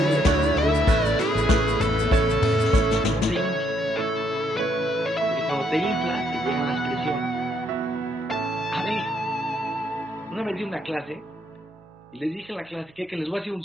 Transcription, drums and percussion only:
0.11 shaker medium
0.25 kick loud
0.25 snare loud
0.25 ride medium
0.25 shaker medium
0.42 shaker soft
0.56 ride medium
0.75 shaker medium
0.87 kick loud
0.87 ride medium
0.87 shaker medium
1.06 shaker soft
1.19 ride medium
1.19 shaker soft
1.38 shaker medium
1.49 kick loud
1.49 snare loud
1.49 ride medium
1.49 shaker medium
1.68 shaker soft
1.80 floor tom medium
1.80 ride medium
1.80 shaker medium
1.99 shaker medium
2.11 kick loud
2.11 ride medium
2.11 shaker medium
2.30 shaker medium
2.42 floor tom medium
2.42 ride medium
2.60 shaker medium
2.73 kick loud
2.73 snare medium
2.73 shaker medium
2.91 snare medium
2.91 shaker soft
3.05 snare medium
3.05 shaker soft
3.22 snare loud
3.22 shaker medium

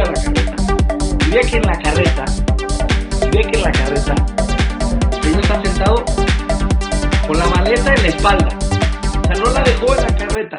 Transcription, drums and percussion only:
0.05 closed hi-hat medium
0.16 open hi-hat loud
0.16 high bongo soft
0.26 closed hi-hat medium
0.37 kick loud
0.37 clap loud
0.37 closed hi-hat medium
0.47 closed hi-hat medium
0.47 high bongo soft
0.58 open hi-hat medium
0.68 closed hi-hat medium
0.79 kick loud
0.79 closed hi-hat medium
0.90 closed hi-hat medium
0.90 high bongo medium
1.00 open hi-hat loud
1.11 closed hi-hat medium
1.21 kick loud
1.21 clap loud
1.21 closed hi-hat medium
1.32 closed hi-hat medium
1.32 high bongo soft
1.42 open hi-hat loud
1.53 closed hi-hat medium
1.63 kick loud
1.63 closed hi-hat medium
1.63 high bongo soft
1.74 closed hi-hat medium
1.85 open hi-hat loud
1.95 closed hi-hat medium
2.06 kick loud
2.06 clap loud
2.06 closed hi-hat medium
2.06 high bongo medium
2.16 closed hi-hat medium
2.27 open hi-hat loud
2.37 closed hi-hat medium
2.48 kick loud
2.48 closed hi-hat medium
2.48 high bongo soft
2.59 closed hi-hat medium
2.69 open hi-hat loud
2.80 high bongo soft
2.90 kick loud
2.90 clap loud
2.90 closed hi-hat medium
3.01 closed hi-hat medium
3.11 open hi-hat loud
3.22 closed hi-hat soft
3.22 high bongo medium
3.33 kick loud
3.33 closed hi-hat medium
3.43 closed hi-hat soft
3.54 open hi-hat loud
3.64 closed hi-hat medium
3.64 high bongo soft
3.75 kick loud
3.75 clap loud
3.75 closed hi-hat medium
3.85 closed hi-hat medium
3.96 open hi-hat loud
3.96 high bongo soft
4.06 closed hi-hat medium
4.17 kick loud
4.17 closed hi-hat medium
4.28 closed hi-hat medium
4.38 open hi-hat loud
4.38 high bongo medium
4.59 kick loud
4.59 clap loud
4.59 closed hi-hat medium
4.70 closed hi-hat soft
4.80 open hi-hat loud
4.80 high bongo soft
5.01 kick loud
5.01 closed hi-hat medium
5.12 closed hi-hat soft
5.12 high bongo soft
5.23 clap medium
5.23 open hi-hat loud
5.33 closed hi-hat medium
5.44 kick loud
5.44 clap loud
5.44 closed hi-hat medium
5.54 closed hi-hat medium
5.54 high bongo medium
5.65 open hi-hat loud
5.75 closed hi-hat soft
5.86 kick loud
5.86 closed hi-hat medium
5.97 closed hi-hat medium
6.07 open hi-hat loud
6.07 high bongo soft
6.18 closed hi-hat medium
6.28 kick loud
6.28 clap loud
6.28 closed hi-hat medium
6.39 closed hi-hat soft
6.49 open hi-hat medium
6.49 high bongo medium
6.60 closed hi-hat soft
6.71 kick loud
6.71 closed hi-hat medium
6.81 closed hi-hat medium
6.92 open hi-hat loud
6.92 high bongo soft
7.13 kick loud
7.13 clap loud
7.13 closed hi-hat medium
7.23 closed hi-hat medium
7.23 high bongo soft
7.34 open hi-hat medium
7.44 closed hi-hat soft
7.55 kick loud
7.55 closed hi-hat medium
7.66 closed hi-hat medium
7.66 high bongo medium
7.76 open hi-hat loud
7.87 closed hi-hat medium
7.97 kick loud
7.97 clap loud
7.97 closed hi-hat medium
8.08 closed hi-hat medium
8.08 high bongo soft
8.18 open hi-hat medium
8.29 closed hi-hat medium
8.40 kick loud
8.40 closed hi-hat medium
8.40 high bongo soft
8.50 closed hi-hat medium
8.61 open hi-hat loud
8.71 closed hi-hat medium
8.82 kick loud
8.82 clap loud
8.82 closed hi-hat medium
8.82 high bongo medium
8.92 closed hi-hat medium
9.03 open hi-hat medium
9.13 closed hi-hat soft
9.24 kick loud
9.24 closed hi-hat medium
9.24 high bongo soft
9.35 closed hi-hat medium
9.45 open hi-hat loud
9.56 closed hi-hat medium
9.56 high bongo soft
9.66 kick loud
9.66 clap loud
9.66 closed hi-hat medium
9.77 closed hi-hat medium
9.87 open hi-hat medium
9.98 closed hi-hat medium
9.98 high bongo medium
10.09 kick loud
10.09 closed hi-hat medium
10.19 closed hi-hat medium
10.30 open hi-hat loud

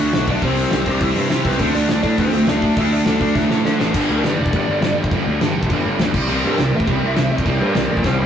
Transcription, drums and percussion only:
0.13 snare loud
0.13 open hi-hat medium
0.27 kick medium
0.27 open hi-hat medium
0.42 kick loud
0.42 open hi-hat medium
0.57 open hi-hat medium
0.71 snare loud
0.71 open hi-hat medium
0.86 kick medium
0.86 open hi-hat medium
1.01 kick loud
1.01 open hi-hat medium
1.15 open hi-hat medium
1.30 snare loud
1.30 open hi-hat medium
1.45 kick medium
1.45 open hi-hat medium
1.59 kick medium
1.59 open hi-hat medium
1.75 open hi-hat medium
1.89 snare loud
1.89 open hi-hat medium
2.04 kick medium
2.04 open hi-hat medium
2.18 kick loud
2.18 open hi-hat medium
2.33 open hi-hat medium
2.47 snare loud
2.47 open hi-hat medium
2.62 kick medium
2.62 open hi-hat medium
2.77 kick loud
2.77 open hi-hat medium
2.91 open hi-hat medium
3.06 snare loud
3.06 open hi-hat medium
3.21 kick medium
3.21 open hi-hat medium
3.35 kick loud
3.35 snare medium
3.50 snare medium
3.65 snare medium
3.80 snare medium
3.94 kick loud
3.94 crash loud
3.94 crash medium
4.24 snare loud
4.24 crash medium
4.46 kick medium
4.53 kick loud
4.53 crash medium
4.82 snare loud
4.82 crash medium
5.04 kick medium
5.11 kick medium
5.11 crash medium
5.41 snare loud
5.41 crash medium
5.63 kick medium
5.70 kick medium
5.70 crash medium
5.99 snare loud
5.99 crash medium
6.14 kick loud
6.14 crash loud
6.29 crash medium
6.58 snare loud
6.58 crash medium
6.80 kick medium
6.87 kick loud
6.87 crash medium
7.16 snare loud
7.16 crash medium
7.38 kick medium
7.46 kick loud
7.46 crash medium
7.75 snare loud
7.75 crash medium
7.97 kick medium
8.04 kick loud
8.04 snare medium

